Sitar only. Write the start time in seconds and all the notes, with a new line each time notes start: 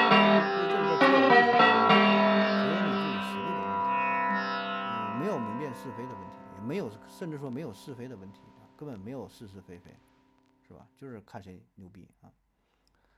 Already playing: A3 G4
0.11 G3
0.24 G4
0.40 G4
0.69 G4
0.83 G4
1.01 C4
1.12 G4
1.30 A#3
1.53 A#3
1.59 A3
1.74 G4
1.89 G3